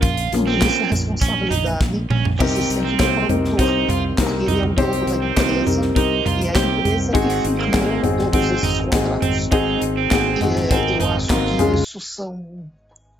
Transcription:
<<
  \new Staff \with { instrumentName = "Overdriven electric guitar" } { \time 4/4 \key c \phrygian \tempo 4 = 101 f'8 r16 c'8. r8 des'8 ees'16 r8. des'16 r16 | g'8 r16 c'8. r8 ees'8 f'16 r8. ees'16 r16 | g'8 r16 c'8. r8 ees'8 f'16 r16 g'8. r16 | ges'8 r16 bes8. r8 c'8 ees'16 r8. c'16 r16 |
ees'8 r16 c'8. r8 c'8 ees'16 r16 f'8. r16 | }
  \new Staff \with { instrumentName = "Upright piano" } { \time 4/4 \key c \phrygian << { r1 | r1 | r1 | r1 |
r4. ges''8 aes''4 bes''4 | } \\ { r1 | <c' ees' g' bes'>8. r16 <c' ees' g' c''>8 <c' ees' g' bes'>8 <c' ees' g' c''>8. r16 <c' ees' g' bes'>8. r16 | <c' ees' g' c''>8. r16 <c' ees' g' c''>8 <c' ees' g' bes'>8 <c' ees' g' bes'>8. r16 <c' ees' g' c''>8. r16 | <c' ees' ges' aes'>8. r16 <c' ees' ges' aes'>8 <c' ees' ges' aes'>8 <c' ees' ges' aes'>8. r16 <c' ees' ges' aes'>8. r16 |
<c' ees' ges' aes'>8. r16 <c' ees' ges' aes'>8 <c' ees' ges' aes'>8 <c' ees' ges' bes'>8. r16 <c' ees' ges' bes'>8 <aes des' f' aes'>8 | } >> }
  \new Staff \with { instrumentName = "Upright piano" } { \clef bass \time 4/4 \key c \phrygian r8 <f bes des'>8 r2. | c4. r2 r8 | c4. r2 r8 | aes,4. r2 r8 |
aes,4. r2 des8 | }
  \new Staff \with { instrumentName = "Fingered electric bass" } { \clef bass \time 4/4 \key c \phrygian bes,,8 bes,,8. r16 bes,,8 bes,,8 bes,,8 bes,,8 bes,,8 | c,8 c,8 c,8 c,8 c,8 c,8 c,8 c,8 | c,8 c,8 c,8 c,8 c,8 c,8 c,8 c,8 | aes,,8 aes,,8 aes,,8 aes,,8 aes,,8 aes,,8 aes,,8 aes,,8 |
aes,,8 aes,,8 aes,,8 aes,,8 aes,,8 aes,,8 aes,,8 des,8 | }
  \new DrumStaff \with { instrumentName = "Drums" } \drummode { \time 4/4 <hh bd>16 hh16 hh8 <hc hh bd sn>8 <hh tomfh>8 <hh bd>8 <hh tomfh>16 hh16 <bd sn>8 toml16 tomfh16 | <cymc bd>16 hh16 hh8 <hc hh bd sn>8 <hh tomfh>16 sn16 <hh bd>8 <hh tomfh>8 <hc hh bd sn>8 <hh tomfh>16 tomfh16 | <hh bd>16 hh16 hh8 <hc hh bd sn>8 <hh tomfh>16 sn16 <hh bd>8 <hh tomfh>16 hh16 <hc hh bd sn>8 <hh tomfh>8 | <hh bd>16 hh16 hh8 <hc hh bd sn>8 <hh tomfh>16 sn16 <hh bd>8 <hh tomfh>8 <hc hh bd sn>8 <hh tomfh>8 |
<hh bd>8 hh8 <hc hh bd sn>8 <hh tomfh>16 sn16 <hh bd>8 <hh tomfh>8 <hc hh bd sn>8 <hh tomfh>16 tomfh16 | }
>>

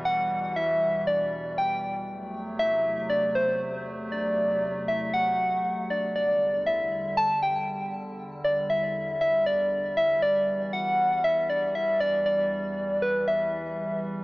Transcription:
<<
  \new Staff \with { instrumentName = "Soft synth lead" } { \time 4/4 \key e \minor \tempo 4 = 118 fis''4 e''4 d''4 g''8. r16 | r4 e''4 d''8 c''4 r8 | d''4. e''8 fis''4. d''8 | d''4 e''4 a''8 g''4 r8 |
r8 d''8 e''4 e''8 d''4 e''8 | d''4 fis''4 e''8 d''8 e''8 d''8 | d''4. b'8 e''4. r8 | }
  \new Staff \with { instrumentName = "Analog synth pad" } { \clef bass \time 4/4 \key e \minor << { <e, b, g>1 | <e, c a>1~ | <e, c a>1 | <e, g>1~ |
<e, g>1~ | <e, g>1~ | <e, g>1 | } \\ { e1 | fis1~ | fis1 | d1~ |
d1 | e1~ | e1 | } >> }
>>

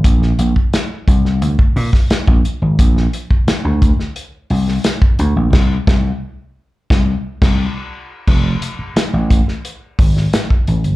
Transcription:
<<
  \new Staff \with { instrumentName = "Slap bass" } { \clef bass \time 4/4 \key bes \major \tempo 4 = 88 bes,,8 bes,,16 r8. c,8 d,16 r16 bes,16 r8 bes,,16 r16 aes,,16 | bes,,8 r8. d,8 r8. c,8 r8 d,16 bes,,16 | c,8 c,8 r4 c,8 r16 c,8 r8. | f,,8 r8. a,,8 r8. aes,,8 r8 a,,16 g,,16 | }
  \new DrumStaff \with { instrumentName = "Drums" } \drummode { \time 4/4 <hh bd>16 sn16 hh16 bd16 <hh sn>8 <hh bd>16 sn16 hh16 bd16 hho16 <bd sn>16 <hh sn>16 bd16 hh8 | <hh bd>16 sn16 hh16 bd16 <hh sn>8 <hh bd>16 sn16 hh8 hho16 sn16 <hh sn>16 bd16 hh8 | <cymc bd sn>8 <bd sn>8 r4 <bd sn>8. <cymc bd sn>16 r4 | <cymc bd>8 hh8 <hh sn>8 <hh bd>16 sn16 hh8 <hho bd>16 sn16 <hh sn>16 bd16 hh16 hh16 | }
>>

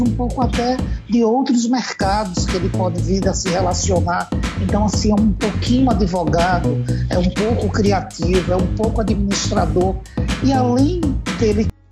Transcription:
<<
  \new Staff \with { instrumentName = "FM bass" } { \clef bass \time 4/4 \key a \lydian \tempo 4 = 123 a,,8. b,,16 r8 a,,8 r2 | a,,16 r8 b,,16 r16 a,,16 a,8 a,,8 a,,8 r16 gis,,16 e,,16 eis,,16 | fis,,16 r8 gis,,16 r16 fis,,16 fis,8 fis,,8 gis,,8 r16 fis,,16 a,,16 ais,,16 | b,,16 r8 cis,16 r16 b,,16 b,8 b,,8 b,,8 r16 fis,,16 fis,,16 g,,16 |
gis,,16 r8 b,,16 r16 gis,,16 gis,8 gis,,8 b,,8 r16 gis,,16 g,,16 gis,,16 | a,,16 r8 b,,16 r16 a,,16 a,8 a,,8 a,,8 r16 gis,,16 e,,16 eis,,16 | }
  \new DrumStaff \with { instrumentName = "Drums" } \drummode { \time 4/4 hh8 hh16 bd16 <hc hh sn>8 <hh bd>8 r4 r4 | <cymc hh bd>8 hh16 bd16 <hc hh sn>8 hh8 hh8 <hh bd>8 <hc hh sn>8 hh8 | hh8 hh16 bd16 <hc hh sn>8 <hh bd>8 <hh bd>8 <hh bd>8 <hc hh sn>8 hh8 | <hh bd>8 hh16 bd16 <hc hh sn>8 hh8 hh8 <hh bd>8 <hc hh sn>8 hh8 |
hh8 hh16 bd16 <hc hh sn>8 <hh bd>8 <hh bd>16 hh16 <hh bd>8 <hc hh sn>16 hh16 <hho bd>8 | <hh bd>8 hh16 bd16 <hc hh sn>8 hh8 hh8 <hh bd>8 <hc hh sn>8 hh8 | }
>>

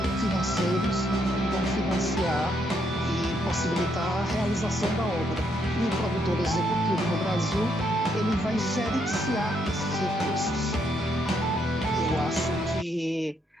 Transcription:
<<
  \new Staff \with { instrumentName = "Lead electric guitar" } { \time 4/4 \key e \minor \tempo 4 = 112 e''2. r4 | b'4 d''4. b'8 e''8 r8 | r1 | a'4 d''4. a'8 e''8 r8 |
b'16 d''16 e''16 g''4 e''16 d''16 b'16 g'4 r8 | d''4 b'16 a'16 b'8 a'8 e'4. | }
  \new Staff \with { instrumentName = "Clean electric guitar" } { \clef bass \time 4/4 \key e \minor r1 | e,8 b,8 e8 g8 e'8 g'8 e'8 g8 | e,8 b,8 e8 g8 e'8 g'8 e'8 g8 | a,8 e8 e8 c'8 e'8 a'8 e'8 g,8 |
g,8 d8 g8 b8 d'8 g'8 d'8 b8 | r1 | }
  \new Staff \with { instrumentName = "Distorted electric guitar" } { \clef bass \time 4/4 \key e \minor <c g c' e'>2~ <c g c' e'>8 <c g c' e'>8 <c g c' e'>4 | <e g b e'>8 <e g b e'>8 <e g b e'>8 <e g b e'>8 <e g b e'>8 <e g b e'>8 <e g b e'>8 <e g b e'>8 | <e g b e'>8 <e g b e'>8 <e g b e'>8 <e g b e'>8 <e g b e'>8 <e g b e'>8 <e g b e'>8 <e g b e'>8 | <a, e a c' e'>8 <a, e a c' e'>8 <a, e a c' e'>8 <a, e a c' e'>8 <a, e a c' e'>8 <a, e a c' e'>8 <a, e a c' e'>8 <g, d g b d'>8 |
<g, d g b d'>8 <g, d g b d'>8 <g, d g b d'>8 <g, d g b d'>8 <g, d g b d'>8 <g, d g b d'>8 <g, d g b d'>8 <g, d g b d'>8 | <e g b e'>8 <e g b e'>8 <e g b e'>8 <e g b e'>8 <e g b e'>8 <e g b e'>8 <e g b e'>8 <e g b e'>8 | }
  \new Staff \with { instrumentName = "Fingered electric bass" } { \clef bass \time 4/4 \key e \minor c,8 c,8 a,,8 c,8 c,8 c,8 c,8 c,8 | e,,8 e,,8 e,,8 e,,8 e,,4 e,,8 e,,8 | e,,8 e,,8 e,,8 e,,8 e,,4 e,,8 e,,8 | a,,8 a,,8 a,,8 a,,8 a,,4 a,,8 g,,8 |
g,,8 g,,8 g,,8 g,,8 g,,4 g,,8 d,8 | e,,8 e,,8 e,,8 e,,8 e,,4 e,,8 e,,8 | }
  \new DrumStaff \with { instrumentName = "Drums" } \drummode { \time 4/4 <hho bd>8 bd8 <hho sn>8 bd8 sn16 sn8 sn16 sn8 sn16 sn16 | <cymc bd>4 <hho sn>4 <hho bd>8 bd8 <hho sn>4 | <hho bd>4 <hho sn>4 <hho bd>16 sn16 bd16 sn16 <hho sn>4 | <hho bd>4 <hho sn>4 <hho bd>8 bd8 <hho sn>8 bd8 |
hho8 bd8 <hho sn>4 <hho bd>8. sn16 <hho sn>4 | <hho bd>4 <hho sn>4 <hho bd>16 sn16 bd8 <hho sn>4 | }
>>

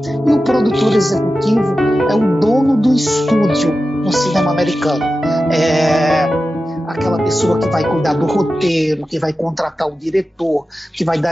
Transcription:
<<
  \new Staff \with { instrumentName = "Grand piano" } { \time 4/4 \key d \major \tempo 4 = 139 << { r8 e'8 fis'8 g'8 g'8 e'8 a'8 g'8 | fis'8 b'8 a'2 a'8 cis''8 | \key e \mixolydian d''4. b'8 d''4. fis''8 | e''4. d''8 cis''8 b'8 r4 |
a'8 gis'8 a'8 cis''8 b'8 a'8 gis'8 fis'8 | } \\ { <a e'>1 | <a d'>1 | <b d'>1 | <b d'>1 |
<cis' e'>2 <d' fis'>2 | } >> }
  \new Staff \with { instrumentName = "Grand piano" } { \clef bass \time 4/4 \key d \major cis8 cis8 cis8 cis8 cis8 cis8 cis8 cis8 | d8 d8 d8 d8 d8 d8 d8 d8 | \key e \mixolydian d8 d8 d8 d8 d8 d8 d8 d8 | e8 e8 e8 e8 e8 e8 e8 e8 |
a,8 a,8 a,8 a,8 d8 d8 d8 d8 | }
>>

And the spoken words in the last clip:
E o produtor executivo é o dono do estúdio no cinema americano. É aquela pessoa que vai cuidar do roteiro, que vai contratar o diretor, que vai dar